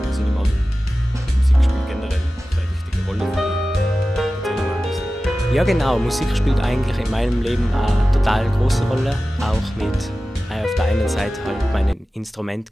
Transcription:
Already playing: G3 A#3 C4 D#4
0.03 C2, kick, ride
0.44 G#1, kick, hi-hat pedal, ride
0.72 ride
0.86 A#1, kick, ride
1.14 snare
1.27 C2, kick, hi-hat pedal, ride
1.54 A#3 C4 C#4 E4, kick, ride
1.69 C#2, kick, ride
2.10 D#2, kick, hi-hat pedal, ride
2.37 muted upright bass stroke, snare
2.51 E2, kick, ride
2.92 F#2, kick, hi-hat pedal, ride
3.19 G#3 C4 D#4 G4, ride
3.33 F2 G3 D#5, kick, ride
3.74 G2 D#3 C5, kick, hi-hat pedal, ride
4.02 ride
4.15 G#2 D#3 A#4, kick, ride
4.43 C3 G#4
4.57 F2 G#3 C4 D#4 G4, kick, hi-hat pedal, ride
4.83 C#3 A#4, ride
4.97 C#2, kick, ride
5.24 F3 B4, kick, ride
5.38 A#1, hi-hat pedal
5.65 D#3 B4, snare, ride
5.80 G#1 B2 G#4, kick, ride
6.08 B3 D#4 F4 G#4
6.22 G1, kick, hi-hat pedal, ride
6.49 A#3 C#4 F4 G#4
6.63 F#1, kick, ride
7.05 G#1, kick, hi-hat pedal, ride
7.32 ride
7.46 F1, kick, ride
7.73 A#3 C#4 F4 G#4
7.88 F#1, kick, hi-hat pedal, ride
8.13 A#3 C#4 F4 G4
8.29 G1, kick, ride
8.70 A#1 A#3 C#4 F4 A4, kick, hi-hat pedal, ride
8.97 snare, ride
9.11 D#2, kick, ride
9.38 snare
9.52 G2, kick, snare, hi-hat pedal, ride
9.80 G#2 A#3 C4 D#4 A#4, kick, ride
9.94 G#2, ride
10.35 F2, kick, hi-hat pedal, ride
10.64 B4
10.76 D#2 C5, kick, ride
11.04 A#3 C4 D#4 G4 A#4
11.18 C#2, kick, hi-hat pedal, ride
11.22 G#4
11.45 A#3 C#4 E4 F4 G4, ride
11.60 C2 E4, kick, ride
11.77 F4

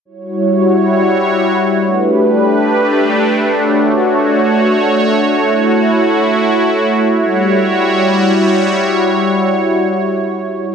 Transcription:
0.05 G3 E4 F#4 C#5
1.84 A3 D4 G4 B4
3.64 F#4 C#5
5.43 E4 F#4
7.22 G3 E4 F#4 C#5

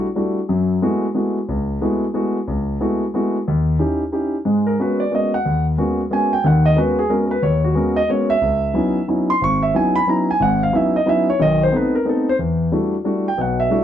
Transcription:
0.16 G3 A3 D4 E4 F#4
0.49 F#2 F#3
0.82 G#3 A3 B3 E4 F#4
1.15 G#3 A3 B3 E4 F#4
1.49 C#2
1.81 G#3 A3 B3 E4 F#4
2.14 G#3 A3 B3 E4 F#4
2.48 C#2
2.80 G#3 A3 B3 E4 F#4
3.14 G#3 A3 B3 E4 F#4
3.48 D#2
3.78 C#4 D#4 E4 G4
4.12 C#4 D#4 E4 G4
4.45 G#2 G#3
4.67 A#4
4.79 G#3 A#3 B3 C#4 F#4 B4
5.00 D5
5.11 G#3 A#3 B3 C#4 F#4 D#5
5.34 F#5
5.45 D#2
5.78 G#3 A#3 B3 C#4 F#4
6.10 G#3 A#3 B3 C#4 F#4 G#5
6.33 G5
6.44 D#2 D#3 F#5
6.66 D#5
6.76 G#3 A#3 B3 C#4 F#4 B4
6.99 G#4
7.09 G#3 A#3 B3 C#4 F#4 A#4
7.27 A#4
7.31 B4
7.42 D#2 C#5
7.64 F#4
7.74 G#3 A#3 B3 C#4 F#4 A#4
7.96 D#5
8.09 G#3 A#3 B3 C#4 F#4 C#5
8.30 E5
8.41 C#2
8.74 F#3 B3 C#4 D#4 E4
9.08 F#3 B3 C#4 D#4 E4
9.30 C6
9.41 G#1 C#6
9.63 E5
9.74 F#3 B3 C#4 D#4 E4 G#5
9.95 B5
10.07 F#3 B3 C#4 D#4 E4 A#5
10.31 G#5
10.40 G#1 G#2 F#5
10.63 F5
10.73 F#3 B3 C#4 D#4 E4 E5
10.96 D#5
11.06 F#3 B3 C#4 D#4 E4 E5
11.30 C#5
11.39 B1 D#3 D#5
11.63 C5
11.72 A3 B3 C4 D#4
11.76 B4
11.95 A#4
12.05 A3 B3 C4 D#4 A4
12.29 C5
12.39 E2
12.72 G3 A3 D4 E4 F#4
13.04 G3 A3 D4 E4 F#4
13.28 G5
13.38 B1 B2 F#5
13.60 E5
13.70 G3 A3 D4 E4 F#4

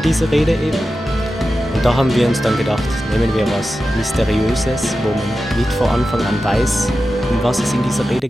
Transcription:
0.04 A2 E3 A3 C#4 E4 A4, kick, open hi-hat
0.38 A2 E3 A3, kick, open hi-hat
0.72 F#2 A2 E3 A3 E5, snare, open hi-hat
1.06 A2 E3 A3, kick, open hi-hat
1.41 E2 A2 E3 A3, kick, open hi-hat
1.75 A2 E3 A3 C5, kick, open hi-hat
1.92 E5
2.09 C#2 A2 E3 A3, snare, open hi-hat
2.29 C5
2.44 A2 E3 A3 A4, snare, open hi-hat
2.78 C2 C3 G3 C4 E4 G4, kick, open hi-hat
3.11 C3 G3 C4, kick, open hi-hat
3.46 D2 C3 G3 C4, snare, open hi-hat
3.80 C3 G3 C4 C5, kick, open hi-hat
4.01 E5
4.14 E2 C3 G3 C4, kick, open hi-hat
4.49 C3 G3 C4, kick, open hi-hat
4.83 C2 C3 G3 C4, snare, open hi-hat
5.17 C3 G3 C4, open hi-hat
5.34 C#5, snare
5.50 G1 G2 D3 G3 C4 D#4 G#4, kick, open hi-hat
5.67 B4
5.74 B3 D4 G4
5.85 G2 D3 G3 A4, kick, open hi-hat
6.19 A1 G2 D3 G3 B4, snare, open hi-hat
6.54 G2 D3 G3, kick, open hi-hat
6.88 B1 G2 D3 G3, kick, open hi-hat
7.22 G2 D3 G3, kick, open hi-hat
7.57 C#2 G2 D3 G3, snare, open hi-hat
7.90 G2 D3 G3, open hi-hat

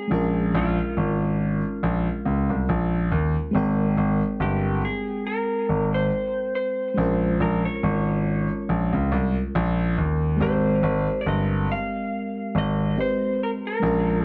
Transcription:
Already playing: G#4
0.08 A#1 G#3 C#4
0.12 F4 A#4
0.55 A#1 F4
0.97 G#1
1.83 A#1
2.25 C#2
2.50 C2
2.69 A#1
3.12 D#2
3.51 G#1 G#3 C4
3.55 A#4 G5
3.97 G#1
4.40 G1 G4
4.85 G#4
5.27 A#4
5.69 G#1
5.94 C5
6.55 C5
6.94 A#1 G#3 C#4 F4
7.00 A#4
7.40 A#1 A#4
7.65 C#5
7.83 G#1
8.69 A#1
8.93 C#2
9.12 C2
9.55 A#1
9.98 D#2
10.37 G#1 G#3 C4 G4
10.42 A#4 C5
10.83 G#1
11.21 D5
11.26 G1 D#5
11.72 F5
12.55 G#1 D#5
12.97 G#3 C4 G4 B4 C5
13.06 C5
13.43 A#4
13.67 A#4
13.80 A#1 G#3 C#4 F4
13.86 A#4

